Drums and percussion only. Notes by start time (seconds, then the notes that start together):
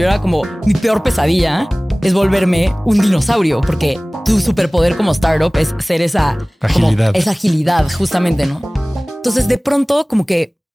0.10 kick, closed hi-hat, muted conga, low conga
0.31 closed hi-hat, muted conga
0.43 closed hi-hat, high conga
0.62 closed hi-hat
0.75 snare, closed hi-hat, muted conga
0.96 muted conga
1.07 kick, open hi-hat, high conga, low conga
1.26 closed hi-hat
1.39 kick, closed hi-hat, muted conga, high conga
1.71 kick, closed hi-hat
1.90 kick, closed hi-hat, high conga
2.03 snare, closed hi-hat, muted conga
2.22 closed hi-hat, muted conga, high conga
2.34 snare, closed hi-hat, low conga
2.54 closed hi-hat, high conga
2.66 kick, closed hi-hat, low conga
2.99 closed hi-hat, high conga
3.18 closed hi-hat
3.30 snare, closed hi-hat, muted conga
3.50 closed hi-hat
3.63 kick, open hi-hat, high conga, low conga
3.82 snare, closed hi-hat
3.94 closed hi-hat, muted conga, high conga
4.13 closed hi-hat, muted conga
4.27 kick, closed hi-hat
4.44 closed hi-hat, high conga
4.57 snare, closed hi-hat, muted conga
4.77 kick, closed hi-hat, muted conga, high conga
4.90 snare, closed hi-hat, low conga
5.09 closed hi-hat, high conga
5.23 kick, snare, crash
5.54 kick, snare
6.19 kick, snare
6.70 kick, snare, crash
7.47 snare
7.66 snare
7.78 kick, crash
7.99 closed hi-hat
8.11 closed hi-hat
8.31 closed hi-hat
8.43 snare, closed hi-hat
8.63 closed hi-hat
8.75 kick, open hi-hat
8.95 snare, closed hi-hat
9.08 closed hi-hat
9.26 closed hi-hat
9.39 kick, closed hi-hat